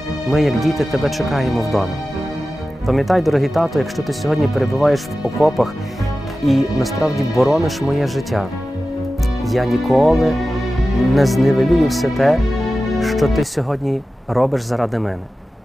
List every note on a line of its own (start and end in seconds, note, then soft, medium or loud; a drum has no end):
0.00 2.53 D#3 soft
0.00 2.54 D#4 medium
0.00 2.61 D#4 soft
0.00 0.52 D#5 medium
0.00 2.57 D#5 soft
0.07 0.17 D#2 soft
0.07 0.15 D#3 soft
0.07 0.17 A#3 soft
0.30 0.40 D#2 soft
0.30 0.38 D#3 soft
0.30 0.40 A#3 soft
0.30 0.40 D#4 soft
0.30 taiko soft
0.52 0.62 D#2 soft
0.52 0.60 D#3 soft
0.52 0.75 G3 soft
0.52 0.75 A#3 soft
0.52 1.21 G5 medium
0.74 0.85 D#2 soft
0.74 0.82 D#3 soft
0.74 0.86 A#3 soft
0.74 0.86 D#4 soft
0.98 1.07 D#2 soft
0.98 1.06 D#3 soft
0.98 1.07 A#3 soft
1.20 1.29 D#2 soft
1.20 1.28 D#3 soft
1.20 1.43 G3 soft
1.20 1.43 A#3 soft
1.20 2.56 G5 soft
1.44 1.52 D#2 soft
1.44 1.52 D#3 soft
1.44 1.53 A#3 soft
1.44 1.52 D#4 soft
1.66 1.75 D#2 soft
1.66 1.87 D#3 soft
1.66 1.76 A#3 soft
1.89 1.99 D#2 soft
1.89 2.12 C#3 soft
1.89 1.98 A#3 soft
1.89 1.98 D#4 soft
2.11 2.22 D#2 soft
2.11 2.34 D#3 soft
2.11 2.34 G3 soft
2.11 2.34 A#3 soft
2.34 2.45 D#2 soft
2.34 2.58 E3 soft
2.34 2.44 A#3 soft
2.34 2.43 D#4 soft
2.57 2.67 D#2 soft
2.57 2.80 D#3 soft
2.57 2.66 A#3 soft
2.78 3.02 G#1 soft
2.78 2.89 G#2 soft
2.78 5.95 D#3 soft
2.78 5.94 B3 soft
2.78 3.02 B3 soft
2.78 5.96 F#4 soft
2.78 5.95 D#5 soft
2.78 taiko soft
3.03 3.11 G#2 soft
3.03 3.12 F#3 soft
3.26 3.35 G#2 soft
3.26 3.34 D#3 soft
3.49 3.57 G#2 soft
3.49 3.57 F#3 soft
3.71 3.80 G#2 soft
3.71 3.93 B3 soft
3.94 4.03 G#2 soft
3.94 4.02 F#3 soft
4.16 4.24 G#2 soft
4.16 4.25 D#3 soft
4.39 4.61 G#1 soft
4.39 4.47 G#2 soft
4.39 4.62 B3 soft
4.63 4.71 G#2 soft
4.63 4.71 F#3 soft
4.86 4.94 G#2 soft
4.86 4.94 D#3 soft
5.09 5.17 G#2 soft
5.09 5.17 F#3 soft
5.32 5.40 G#2 medium
5.32 5.53 B3 soft
5.55 5.63 G#2 soft
5.55 5.63 F#3 soft
5.77 5.86 G#2 soft
5.77 5.85 D#3 soft
5.99 6.20 G#1 medium
5.99 6.08 G#2 medium
5.99 8.46 E3 medium
5.99 6.21 C#4 medium
5.99 7.55 C#4 medium
5.99 8.98 E4 medium
5.99 7.55 D#5 soft
5.99 taiko medium
6.23 6.31 G#2 soft
6.23 6.31 G#3 soft
6.46 6.55 G#2 soft
6.46 6.54 E3 soft
6.68 6.76 G#2 soft
6.68 6.77 G#3 soft
6.68 taiko soft
6.90 6.99 G#2 soft
6.90 7.11 C#4 medium
7.13 7.21 G#2 soft
7.13 7.21 G#3 soft
7.36 7.44 G#2 soft
7.36 7.45 E3 soft
7.58 7.80 F#1 soft
7.58 7.66 F#2 soft
7.58 8.46 A#3 soft
7.58 7.80 C#4 soft
7.58 8.99 A#4 soft
7.82 7.90 F#2 soft
7.82 7.91 A#3 soft
8.05 8.13 F#2 soft
8.05 8.13 F#3 soft
8.27 8.35 F#2 soft
8.27 8.36 A#3 soft
8.49 8.59 F#2 soft
8.49 9.14 C#4 medium
8.49 8.72 C#4 soft
8.73 8.83 F#2 soft
8.73 8.81 A#3 soft
8.96 9.06 F#2 soft
8.96 9.04 F#3 soft
9.18 12.33 B1 soft
9.18 10.60 B3 medium
9.18 9.40 B3 soft
9.18 9.40 F#4 soft
9.18 9.40 D5 soft
9.18 taiko medium
9.41 9.64 D4 soft
9.41 9.64 B4 soft
9.64 9.87 B3 soft
9.64 10.07 D4 soft
9.64 9.87 F#4 soft
9.64 9.87 D5 soft
9.85 10.09 D4 soft
9.85 10.10 D4 soft
9.85 10.10 B4 soft
10.08 10.31 B3 soft
10.08 10.30 F#4 soft
10.08 11.24 F#4 medium
10.08 10.32 D5 soft
10.08 taiko medium
10.32 10.55 D4 soft
10.32 10.55 B4 soft
10.54 10.77 B3 soft
10.54 10.78 F#4 soft
10.54 10.77 D5 soft
10.76 11.67 G3 medium
10.76 10.99 B3 soft
10.76 10.98 G4 soft
10.76 10.98 E5 soft
10.76 taiko medium
11.01 11.24 E4 soft
11.01 11.24 B4 soft
11.22 11.47 B3 soft
11.22 12.38 E4 soft
11.22 11.45 G4 soft
11.22 11.46 E5 soft
11.46 11.69 E4 soft
11.46 11.70 E4 soft
11.46 11.69 B4 soft
11.68 12.35 B3 medium
11.68 11.91 B3 soft
11.68 11.90 G4 soft
11.68 11.90 E5 soft
11.68 taiko medium
11.91 12.14 E4 soft
11.91 12.15 E4 soft
11.91 12.14 B4 soft
12.13 12.38 B3 soft
12.13 12.37 G4 soft
12.13 12.37 E5 soft
12.36 13.43 B1 soft
12.36 13.43 A3 medium
12.36 12.59 A3 soft
12.36 12.58 F#4 soft
12.36 12.82 F#4 soft
12.36 12.59 C#5 soft
12.36 taiko medium
12.59 12.83 C#4 soft
12.59 12.82 A4 soft
12.59 12.84 A4 soft
12.83 13.06 A3 soft
12.83 13.27 F#4 medium
12.83 13.06 F#4 soft
12.83 13.06 C#5 soft
13.06 13.29 C#4 soft
13.06 13.29 A4 soft
13.28 13.43 A3 soft
13.28 13.43 E4 soft
13.28 13.43 F#4 soft
13.28 13.43 C#5 soft
13.28 taiko medium